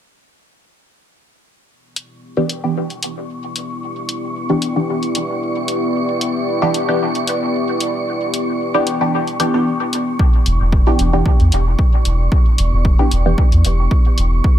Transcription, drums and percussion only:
1.96 closed hi-hat
2.49 closed hi-hat
2.90 closed hi-hat
3.03 closed hi-hat
3.56 closed hi-hat
4.09 closed hi-hat
4.62 closed hi-hat
5.03 closed hi-hat
5.15 closed hi-hat
5.68 closed hi-hat
6.21 closed hi-hat
6.74 closed hi-hat
7.15 closed hi-hat
7.27 closed hi-hat
7.80 closed hi-hat
8.34 closed hi-hat
8.87 closed hi-hat
9.27 closed hi-hat
9.40 closed hi-hat
9.93 closed hi-hat
10.19 kick
10.46 closed hi-hat
10.72 kick
10.99 closed hi-hat
11.26 kick
11.40 closed hi-hat
11.52 closed hi-hat
11.79 kick
12.05 closed hi-hat
12.32 kick
12.58 closed hi-hat
12.85 kick
13.11 closed hi-hat
13.38 kick
13.52 closed hi-hat
13.65 closed hi-hat
13.91 kick
14.18 closed hi-hat
14.44 kick

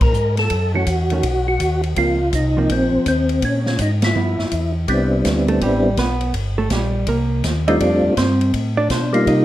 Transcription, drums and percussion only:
0.01 kick, ride
0.14 hi-hat pedal
0.37 snare, ride
0.50 kick, ride
0.86 kick, hi-hat pedal, ride
1.10 ride
1.23 kick, ride
1.60 kick, hi-hat pedal, ride
1.83 ride
1.96 kick, ride
2.33 kick, hi-hat pedal, ride
2.69 kick, ride
3.06 kick, hi-hat pedal, ride
3.29 ride
3.42 kick, ride
3.66 snare
3.79 kick, hi-hat pedal, ride
4.02 snare, ride
4.39 snare
4.51 kick, hi-hat pedal, ride
4.88 kick, ride
5.25 kick, snare, hi-hat pedal, ride
5.48 ride
5.61 kick, ride
5.97 kick, snare, hi-hat pedal, ride
6.21 ride
6.34 kick, ride
6.70 kick, snare, hi-hat pedal, ride
7.07 kick, ride
7.44 kick, snare, hi-hat pedal, ride
7.68 ride
7.80 kick, ride
8.17 kick, snare, hi-hat pedal, ride
8.41 ride
8.54 kick, ride
8.90 kick, snare, hi-hat pedal, ride
9.14 ride
9.27 kick, ride

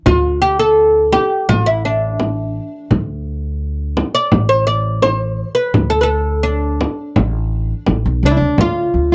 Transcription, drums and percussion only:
0.06 frame drum
1.12 frame drum
1.49 frame drum
2.20 frame drum
2.91 frame drum
3.97 frame drum
4.32 frame drum
5.02 frame drum
5.74 frame drum
6.81 frame drum
7.16 frame drum
7.86 frame drum
8.58 frame drum

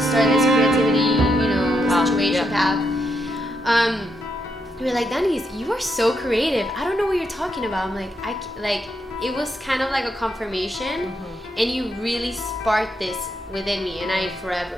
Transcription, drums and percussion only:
0.01 frame drum
0.25 frame drum
0.71 frame drum
0.95 frame drum
1.19 frame drum
1.88 frame drum
2.11 frame drum

